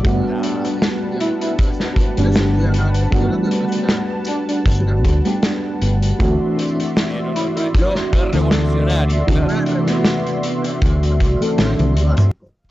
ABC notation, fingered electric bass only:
X:1
M:4/4
L:1/16
Q:"Swing 16ths" 1/4=78
K:G
V:1 name="Fingered electric bass" clef=bass
G,,, z8 z2 G,,,4- G,,, | G,,, z6 z G,,,2 D,, z3 G,,,2 | D,, z8 z2 D,,4- D,, | D,, z6 z D,,2 C,, z A,,, C,, D,, z |]